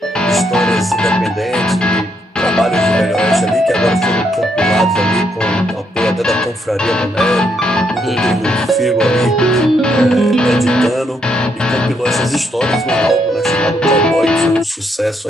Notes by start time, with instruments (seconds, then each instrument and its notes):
0.02 clean electric guitar D5
0.16 overdriven electric guitar F#3 A#3 E4 G#4
0.37 clean electric guitar F#5
0.54 overdriven electric guitar F#3 A#3 E4 G#4, clean electric guitar A5
0.92 clean electric guitar A5
0.99 overdriven electric guitar F#3 A#3 E4 G#4
1.12 clean electric guitar A5
1.26 muted overdriven electric guitar stroke
1.30 clean electric guitar F#5
1.54 overdriven electric guitar F#3 A#3 E4 G#4
1.81 overdriven electric guitar F#3 A#3 E4 G#4
1.98 muted overdriven electric guitar stroke
2.36 overdriven electric guitar F#3 A#3 E4 G#4
2.58 clean electric guitar F#5
2.73 overdriven electric guitar F#3 A#3 E4 G#4
2.77 clean electric guitar E5
2.95 clean electric guitar D5
3.15 overdriven electric guitar G#4, clean electric guitar F#5
3.19 overdriven electric guitar F#3 A#3 E4
3.32 clean electric guitar F#5
3.48 clean electric guitar E5, muted overdriven electric guitar stroke
3.68 clean electric guitar D5
3.75 overdriven electric guitar F#3 A#3 E4 G#4
3.87 clean electric guitar F#5
4.02 overdriven electric guitar F#3 A#3 E4 G#4, clean electric guitar F#5
4.20 muted overdriven electric guitar stroke
4.25 clean electric guitar E5
4.43 clean electric guitar D5
4.58 overdriven electric guitar F#3 A#3 E4 G#4, clean electric guitar F#5
4.79 clean electric guitar A#5
4.96 overdriven electric guitar F#3 A#3 E4 G#4
5.41 overdriven electric guitar F#3 A#3 E4 G#4
5.69 muted overdriven electric guitar stroke
5.97 overdriven electric guitar F#3 A#3 E4 G#4
6.25 overdriven electric guitar B3 D#4 A4 C#5
6.43 muted overdriven electric guitar stroke
6.80 overdriven electric guitar B3 D#4 A4 C#5
7.17 overdriven electric guitar F#3 A#3 E4 G#4, clean electric guitar D6
7.39 clean electric guitar A5
7.59 overdriven electric guitar E4 G#4, clean electric guitar D6
7.63 overdriven electric guitar F#3 A#3
7.77 clean electric guitar A5
7.89 muted overdriven electric guitar stroke
7.97 clean electric guitar F#5
8.17 overdriven electric guitar F#3 A#3 E4 G#4
8.45 overdriven electric guitar B2 A3 C#4 D#4
8.63 muted overdriven electric guitar stroke
8.69 clean electric guitar C#5
9.01 overdriven electric guitar B2 A3 C#4 D#4, clean electric guitar B4
9.24 clean electric guitar G#4
9.39 overdriven electric guitar B2 A3 C#4 D#4, clean electric guitar F#4
9.60 clean electric guitar D#4
9.79 clean electric guitar C#4
9.84 overdriven electric guitar B2 A3 C#4 D#4
9.98 clean electric guitar B3
10.11 muted overdriven electric guitar stroke
10.17 clean electric guitar G#3
10.33 clean electric guitar B3
10.38 overdriven electric guitar B2 A3 C#4 D#4
10.67 overdriven electric guitar B2 A3 C#4 D#4
10.85 muted overdriven electric guitar stroke
11.23 overdriven electric guitar B2 A3 C#4 D#4
11.60 overdriven electric guitar B2 A3 C#4 D#4
12.06 overdriven electric guitar B2 A3 C#4 D#4
12.34 muted overdriven electric guitar stroke
12.61 overdriven electric guitar B2 A3 C#4 D#4
12.73 clean electric guitar F#5
12.89 overdriven electric guitar E3 D4 F#4 G#4, clean electric guitar E5
13.06 clean electric guitar C#5, muted overdriven electric guitar stroke
13.29 clean electric guitar B4
13.45 overdriven electric guitar E3 D4 F#4 G#4
13.82 overdriven electric guitar E3 D4 F#4 G#4, clean electric guitar G#4
14.04 clean electric guitar E4
14.23 clean electric guitar E4
14.27 overdriven electric guitar E3 D4 F#4 G#4
14.56 muted overdriven electric guitar stroke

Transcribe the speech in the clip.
histórias independentes e trabalhos de Velho Oeste ali, que agora foram compilados ali com, com apoio até da Confraria Bonelli, o uhum. Rodrigo Figo ali é, editando, e compilou essas histórias num álbum né, chamado Cowboy, que foi um sucesso